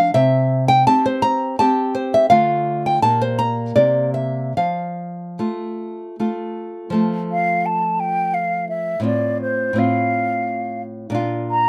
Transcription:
Already playing: nylon-string guitar F3 D4 F5
0.14 nylon-string guitar C3 E5
0.68 nylon-string guitar G5
0.87 nylon-string guitar C4 G4 A5
1.06 nylon-string guitar C5
1.22 nylon-string guitar A#5
1.59 nylon-string guitar C4 G4 A5
1.95 nylon-string guitar C5
2.14 nylon-string guitar E5
2.30 nylon-string guitar D3 A3 F4 F5
2.86 nylon-string guitar G5
3.02 nylon-string guitar A#2 A#3 G4 A5
3.22 nylon-string guitar C5
3.39 nylon-string guitar A#5
3.76 nylon-string guitar C3 A#3 G4 D5
4.14 nylon-string guitar E5
4.57 nylon-string guitar F3 F5
5.39 nylon-string guitar A3 F4
6.20 nylon-string guitar A3 F4
6.90 nylon-string guitar F3 A3 F4
7.32 flute F5
7.66 flute A5
8.00 flute G5
8.34 flute F5
8.69 flute E5
9.00 nylon-string guitar A2 C4 F4
9.05 flute D5
9.42 flute C5
9.73 nylon-string guitar A2 C4
9.77 nylon-string guitar F4, flute F5
11.10 nylon-string guitar A#2 D4
11.14 nylon-string guitar F4
11.51 flute A#5

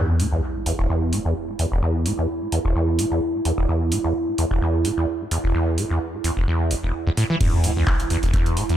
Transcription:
Already playing: acid bass E2, ambient pad E4, sub drop
0.20 acid bass A2, open hi-hat
0.32 acid bass E2
0.66 acid bass E2, open hi-hat
0.79 acid bass E1
0.90 acid bass E2
1.13 acid bass A2, open hi-hat
1.25 acid bass E2
1.59 acid bass E2, open hi-hat
1.72 acid bass E1
1.82 acid bass E2
2.06 acid bass A2, open hi-hat
2.18 acid bass E2
2.52 acid bass E2, open hi-hat
2.65 acid bass E1
2.76 acid bass E2
2.99 acid bass A2, open hi-hat
3.11 acid bass E2
3.45 acid bass E2, open hi-hat
3.58 acid bass E1
3.69 acid bass E2
3.92 acid bass A2, open hi-hat
4.04 acid bass E2
4.38 acid bass E2, open hi-hat
4.51 acid bass E1
4.62 acid bass E2
4.85 acid bass A2, open hi-hat
4.97 acid bass E2
5.31 acid bass E2, open hi-hat
5.44 acid bass E1
5.55 acid bass E2
5.78 acid bass A2, open hi-hat
5.90 acid bass E2
6.24 acid bass E2, open hi-hat
6.37 acid bass E1
6.48 acid bass E2
6.71 acid bass E1, open hi-hat
6.83 acid bass E1
7.07 acid bass E2
7.17 acid bass A2, open hi-hat
7.30 acid bass E3
7.41 acid bass E2, ambient pad E4, kick, closed hi-hat, crash, sub drop
7.64 acid bass A2, open hi-hat
7.77 acid bass E2
7.87 kick, clap
8.00 closed hi-hat
8.10 acid bass E2, open hi-hat
8.23 acid bass E1, closed hi-hat
8.34 acid bass E2, kick, closed hi-hat
8.46 closed hi-hat
8.57 acid bass A2, open hi-hat
8.69 acid bass E2, closed hi-hat

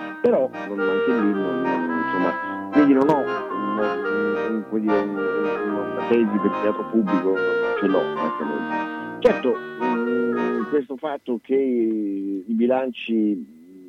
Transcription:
Already playing: clarinet D#4
0.23 tuba A#1
0.53 accordion G3 A#3 D#4
0.77 tuba D#2, trumpet G4, clarinet A#4
1.08 accordion G3 A#3 D#4
1.19 trumpet F4, clarinet G#4
1.33 tuba C#2, trumpet D#4, clarinet G4
1.64 accordion G3 A#3 D#4
1.75 trumpet C4, clarinet D#4
1.88 tuba C2, trumpet C4, clarinet E4
2.19 accordion G3 C4 E4
2.43 tuba G2
2.72 accordion G3 C4 E4
2.91 trumpet G4, clarinet A#4
2.96 tuba C2, trumpet F4, clarinet G#4
3.27 accordion G#3 C4 F4
3.36 trumpet D#4, clarinet G4
3.48 tuba C2, trumpet C4, clarinet F4
3.75 trumpet F4, clarinet G#4
3.81 accordion G#3 C4 F4
4.02 tuba A#1, trumpet G4, clarinet A#4
4.34 accordion G3 A#3 D#4
4.60 tuba C2
4.87 tuba D2, accordion F3 A#3 D4
5.14 tuba D#2, trumpet G4, clarinet A#4
5.43 accordion G3 A#3 D#4
5.56 trumpet F4, clarinet G#4
5.68 tuba A#1, trumpet D#4, clarinet G4
5.99 accordion G3 A#3 D#4
6.11 trumpet C4, clarinet D#4
6.24 tuba G#1, trumpet C4, clarinet F4
6.52 accordion G#3 C4 D#4
6.78 tuba D#2
7.06 accordion G#3 C4 D#4
7.32 tuba A#1, clarinet A#4
7.37 trumpet F4
7.61 accordion F3 A#3 D4
7.75 trumpet F4, clarinet G#4
7.86 tuba D2, trumpet D4, clarinet G4
8.15 accordion F3 A#3 D4, trumpet D4, clarinet F4
8.41 tuba D#2, trumpet A#3, clarinet D#4
8.70 accordion G3 A#3 D#4
8.97 tuba A#1
9.25 accordion G3 A#3 D#4
9.52 tuba D#2, clarinet F#4
9.81 accordion F#3 A#3 D#4
9.93 clarinet A#4
10.05 tuba A#1, clarinet A#4
10.33 accordion F#3 A#3 D#4, clarinet G#4
10.59 tuba D#2, clarinet F#4

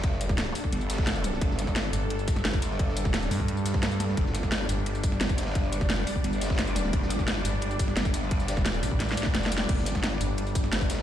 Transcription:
Already playing: wobble bass G1, synth drone G3 D4 A4
0.03 kick, closed hi-hat, ride
0.12 snare
0.21 closed hi-hat, ride, tambourine
0.29 kick, snare
0.38 snare, closed hi-hat, ride
0.55 open hi-hat, ride, tambourine
0.64 kick
0.72 wobble bass G1, closed hi-hat, ride
0.81 tambourine
0.89 snare, closed hi-hat, ride, tambourine
0.93 snare, ride
0.98 kick, snare, ride
1.02 snare, ride
1.07 snare, closed hi-hat, ride
1.16 tambourine
1.23 snare, closed hi-hat, ride, tambourine
1.33 snare
1.41 wobble bass G1, kick, closed hi-hat, ride
1.50 snare
1.59 snare, closed hi-hat, ride, tambourine
1.67 kick, snare
1.76 snare, closed hi-hat, ride
1.84 snare
1.93 fm bass G1, snare, closed hi-hat, ride, tambourine
2.10 closed hi-hat, ride
2.19 ride, tambourine
2.28 kick, closed hi-hat, ride, tambourine
2.36 snare
2.44 wobble bass G1, snare, closed hi-hat, ride
2.54 kick, tambourine
2.62 snare, closed hi-hat, ride, tambourine
2.71 snare
2.79 kick, closed hi-hat, ride
2.88 snare
2.97 closed hi-hat, ride, tambourine
3.05 kick, snare
3.14 snare, closed hi-hat, ride
3.23 tambourine
3.31 fm bass G2, snare, open hi-hat, ride, tambourine
3.40 kick
3.48 closed hi-hat, ride
3.57 tambourine
3.65 snare, closed hi-hat, ride, tambourine
3.74 kick, snare
3.83 snare, closed hi-hat, ride
3.91 snare, tambourine
4.00 snare, closed hi-hat, ride, tambourine
4.09 snare
4.17 wobble bass G1, synth drone D5, kick, closed hi-hat, ride
4.26 snare
4.35 snare, closed hi-hat, ride, tambourine
4.43 kick, snare
4.51 snare, closed hi-hat, ride
4.60 snare
4.69 fm bass G1, snare, closed hi-hat, ride, tambourine
4.86 closed hi-hat, ride
4.95 ride, tambourine
5.04 kick, closed hi-hat, ride, tambourine
5.12 snare
5.20 wobble bass G1, snare, closed hi-hat, ride
5.29 kick, tambourine
5.38 snare, closed hi-hat, ride, tambourine
5.42 snare, ride
5.46 snare, ride
5.51 snare, ride
5.55 kick, closed hi-hat, ride
5.63 snare
5.73 closed hi-hat, ride, tambourine
5.81 wobble bass F#1, kick, snare
5.89 snare, closed hi-hat, ride
6.06 open hi-hat, ride, tambourine
6.16 kick
6.24 wobble bass G1, closed hi-hat, ride
6.33 tambourine
6.41 snare, closed hi-hat, ride, tambourine
6.45 snare, ride
6.50 kick, snare, ride
6.54 snare, ride
6.58 snare, closed hi-hat, ride
6.67 tambourine
6.76 snare, closed hi-hat, ride, tambourine
6.83 snare
6.93 wobble bass G1, kick, closed hi-hat, ride
7.02 snare
7.10 snare, closed hi-hat, ride, tambourine
7.19 kick, snare
7.28 snare, closed hi-hat, ride
7.36 snare
7.44 fm bass G1, snare, closed hi-hat, ride, tambourine
7.61 closed hi-hat, ride
7.71 ride, tambourine
7.79 kick, closed hi-hat, ride, tambourine
7.88 snare
7.96 wobble bass G1, snare, closed hi-hat, ride
8.05 kick, tambourine
8.14 snare, closed hi-hat, ride, tambourine
8.22 snare
8.31 kick, closed hi-hat, ride
8.40 snare, tambourine
8.48 snare, closed hi-hat, ride, tambourine
8.57 kick, snare
8.65 snare, closed hi-hat, ride
8.74 tambourine
8.83 fm bass A1, snare, open hi-hat, ride, tambourine
8.91 kick
9.00 snare, closed hi-hat, ride
9.09 snare, tambourine
9.12 snare
9.17 snare, closed hi-hat, ride, tambourine
9.23 kick, snare
9.34 wobble bass F1, snare, closed hi-hat, ride
9.43 snare, tambourine
9.46 snare
9.52 closed hi-hat, tambourine
9.58 snare, ride
9.69 wobble bass G1, synth drone A4, kick, closed hi-hat, crash, ride
9.78 snare
9.86 snare, closed hi-hat, ride, tambourine
9.95 kick, snare
10.04 snare, closed hi-hat, ride
10.12 snare
10.20 fm bass G1, snare, closed hi-hat, ride, tambourine
10.38 closed hi-hat, ride
10.47 ride, tambourine
10.55 kick, closed hi-hat, ride, tambourine
10.64 snare
10.72 wobble bass G1, snare, closed hi-hat, ride
10.81 kick, tambourine
10.90 snare, closed hi-hat, ride, tambourine
10.94 snare, ride
10.98 snare, ride

